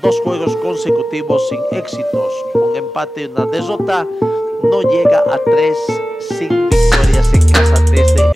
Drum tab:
CC |------------------------------------------------|------------------------------------------------|------------------------------------------------|------------------------------------------------|
HH |------------------------------------------------|------------------------------------------------|------------------------------------------------|------------------------------------------------|
CP |------------------------------------------------|------------------------------------------------|------------------------------------------------|------------------------------------------------|

CC |x-----------------------------------------------|
HH |x--x--x--x--x--x--x-x-x-x--x--x--x--x--x--x-----|
CP |------x-----------------x-----------------------|